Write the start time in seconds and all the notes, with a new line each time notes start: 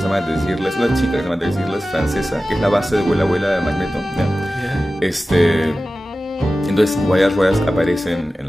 Already playing: F4 F5
0.33 D2 D3 F3 A#3 D4 F4 G4
0.60 G4 G5
0.88 C2 C3 D#3 A#3 C4 D#4 G4 A#4
1.15 D#4 D#5
1.42 G1 G2 D#3 A#3 C4 D#4 G4 A#4 G5
1.56 F4 F5
1.70 G4 G5
1.83 F#4 F#5
1.98 D2 D3 A3 C4 D4 F#4
2.11 G4 G5
2.33 A#4 A#5
2.38 A4 A5
2.52 A1 A2 D3 A3 C4 D4 F#4
2.79 F1 F#4 F#5
2.88 E2
2.92 F2 G4 G5
3.01 F#2
3.06 G1 G2 D3 G3 A#3 D4 G4
3.62 D2 D3 G3 A#3 D4 G4
4.17 G1 G2 D3 G3 A#3 D4 G4
4.73 D2 D3 G3 A#3 D4 G4
5.29 G1 G2 D3 G3 A#3 D4 G4
5.77 C4
5.86 A#3
5.95 A3
6.05 A#3
6.13 C4
6.40 D2 D3 G3 A#3 D4 G4
6.95 G1 G2 A#3 D4 G4
7.51 A1 A2 D#3 A3 C4 D#4 A4
7.65 D4
8.06 C4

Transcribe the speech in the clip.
se llama Desirles, una chica que se llama Desirles, francesa, que es la base de Abuela Abuela de Magneto. ¿ya? Este, entonces, Voyage Voyage aparece en,